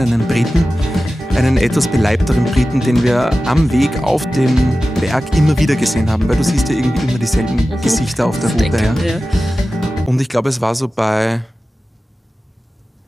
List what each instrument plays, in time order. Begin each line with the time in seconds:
Already playing: fingered electric bass C2
0.06 closed hi-hat, shekere
0.20 clean electric guitar F3 A#3 D4 G4, snare, high conga
0.31 fingered electric bass C3, clean electric guitar D#3 A#3 D4 G4, closed hi-hat, low conga, claves, shekere
0.44 clean electric guitar D#3, snare, closed hi-hat, shekere
0.55 fingered electric bass F2, clean electric guitar D#3 A3 D4 G4, kick, closed hi-hat, claves, shekere
0.70 clean electric guitar A3 D4, closed hi-hat
0.80 clean electric guitar D3 D#3 A3 D4 G4, kick, closed hi-hat, shekere
0.94 fingered electric bass F2, snare, closed hi-hat, high conga, shekere
1.05 clean electric guitar D#3, snare, closed hi-hat, claves, shekere
1.19 clean electric guitar A3 D4 G4, muted fingered electric bass stroke, closed hi-hat
1.30 fingered electric bass F2, clean electric guitar D#3 D4 G4, muted clean electric guitar stroke, kick, open hi-hat, high conga, low conga, shekere
1.45 closed hi-hat, shekere
1.56 fingered electric bass A2, clean electric guitar G3, kick, closed hi-hat, claves, shekere
1.70 clean electric guitar F3 A3 D4 G4, snare, closed hi-hat
1.81 clean electric guitar D#3 A3 D4 G4, closed hi-hat, high conga, shekere
1.95 fingered electric bass F2, clean electric guitar D#3, closed hi-hat, claves, shekere
2.06 closed hi-hat, shekere
2.19 clean electric guitar D#3 A3 D4 G4, kick, closed hi-hat, high conga
2.31 fingered electric bass F3, clean electric guitar A3 D4 G4, kick, snare, closed hi-hat, low conga, claves, shekere
2.45 clean electric guitar G3, snare, shekere
2.56 fingered electric bass C2, clean electric guitar C3 D#3 A#3 D4 G4, kick, closed hi-hat, claves, shekere
2.70 clean electric guitar A#3 D4 G4, closed hi-hat
2.81 clean electric guitar D#3 A#3, muted clean electric guitar stroke, closed hi-hat, shekere
2.95 fingered electric bass C2, snare, closed hi-hat, high conga, low conga, shekere
3.06 clean electric guitar G3, closed hi-hat, claves, shekere
3.20 clean electric guitar A#3 D4 G4, muted fingered electric bass stroke, closed hi-hat
3.31 fingered electric bass C2, clean electric guitar D3 D#3 A#3 D4 G4, kick, closed hi-hat, high conga, low conga, shekere
3.45 closed hi-hat, shekere
3.56 fingered electric bass D#2, clean electric guitar D#3, kick, closed hi-hat, claves, shekere
3.70 clean electric guitar D3 A#3 D4 G4
3.82 clean electric guitar D#3 A#3 D4 G4, closed hi-hat, high conga, shekere
3.95 fingered electric bass C2, clean electric guitar D#3, closed hi-hat, claves, shekere
4.07 closed hi-hat, shekere
4.20 clean electric guitar F3 A#3 D4 G4, high conga
4.31 fingered electric bass C3, clean electric guitar D#3 A#3 D4 G4, closed hi-hat, low conga, claves, shekere
4.45 clean electric guitar D#3, snare, closed hi-hat, shekere
4.56 fingered electric bass F2, clean electric guitar D#3 A3 D4 G4, kick, closed hi-hat, claves, shekere
4.70 clean electric guitar A3 D4 G4, closed hi-hat
4.81 clean electric guitar D3 D#3 A3 D4 G4, kick, snare, closed hi-hat, shekere
4.95 fingered electric bass F2, snare, closed hi-hat, high conga, shekere
5.06 clean electric guitar D#3, snare, closed hi-hat, claves, shekere
5.20 clean electric guitar A3 D4 G4, muted fingered electric bass stroke, closed hi-hat
5.32 fingered electric bass F2, clean electric guitar D#3 A3 D4 G4, kick, open hi-hat, high conga, low conga, shekere
5.46 closed hi-hat, shekere
5.57 fingered electric bass A2, clean electric guitar G3, kick, closed hi-hat, claves, shekere
5.70 clean electric guitar F3 A3 D4 G4, snare, closed hi-hat
5.82 clean electric guitar D#3 A3 D4 G4, closed hi-hat, high conga, shekere
5.96 fingered electric bass F2, clean electric guitar D#3, closed hi-hat, claves, shekere
6.07 closed hi-hat, shekere
6.21 clean electric guitar D#3 A3 D4, muted clean electric guitar stroke, kick, closed hi-hat, high conga
6.32 clean electric guitar D#3 A3 D4 G4, fingered electric bass F3, kick, snare, closed hi-hat, low conga, claves, shekere
6.46 clean electric guitar F3, snare, high conga, shekere
6.57 fingered electric bass C2, clean electric guitar C3 D#3 A#3 D4 G4, kick, closed hi-hat, claves, shekere
6.71 clean electric guitar A#3 D4 G4, closed hi-hat
6.82 clean electric guitar D#3 A#3 G4, closed hi-hat, shekere
6.96 fingered electric bass C2, snare, closed hi-hat, high conga, shekere
7.08 clean electric guitar G3, snare, closed hi-hat, claves, shekere
7.21 clean electric guitar A#3 D4 G4, muted fingered electric bass stroke, closed hi-hat
7.32 fingered electric bass C2, clean electric guitar D3 D#3 A#3 D4 G4, kick, closed hi-hat, high conga, low conga, shekere
7.47 closed hi-hat, shekere
7.58 fingered electric bass D#2, clean electric guitar D#3, kick, closed hi-hat, high conga, claves, shekere
7.71 clean electric guitar D3 A#3 D4 G4
7.83 clean electric guitar D#3 A#3 D4 G4, snare, closed hi-hat, high conga, shekere
7.96 fingered electric bass C2, clean electric guitar D#3, closed hi-hat, claves, shekere
8.08 closed hi-hat, shekere
8.21 clean electric guitar F3 A#3 D4 G4, high conga
8.32 fingered electric bass C3, clean electric guitar D#3 A#3 D4 G4, closed hi-hat, low conga, claves, shekere
8.47 clean electric guitar D#3, snare, closed hi-hat, high conga, shekere
8.58 fingered electric bass F2, clean electric guitar D#3 A3 D4 G4, kick, closed hi-hat, claves, shekere
8.72 clean electric guitar A3 D4 G4, closed hi-hat
8.82 clean electric guitar D3 D#3 A3 D4, kick, snare, closed hi-hat, shekere
8.96 fingered electric bass F2, snare, closed hi-hat, high conga, low conga, shekere
9.08 clean electric guitar D#3, closed hi-hat, claves, shekere
9.21 clean electric guitar A3 D4 G4, muted fingered electric bass stroke, closed hi-hat
9.33 fingered electric bass F2, clean electric guitar D#3 A3 D4 G4, muted clean electric guitar stroke, kick, open hi-hat, high conga, low conga, shekere
9.47 closed hi-hat, shekere
9.58 fingered electric bass A2, clean electric guitar G3, kick, closed hi-hat, high conga, claves, shekere
9.72 clean electric guitar F3 A3 D4 G4, closed hi-hat
9.82 clean electric guitar D#3 A3 D4 G4, closed hi-hat, high conga, shekere
9.97 fingered electric bass F2, clean electric guitar D#3, closed hi-hat, claves, shekere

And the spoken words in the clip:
einen Briten, einen etwas beleibteren Briten, den wir am Weg auf den Berg immer wieder gesehen haben, weil du siehst ja irgendwie immer dieselben mhm. Gesichter auf der Route. Ja. ja. Und ich glaube, es war so bei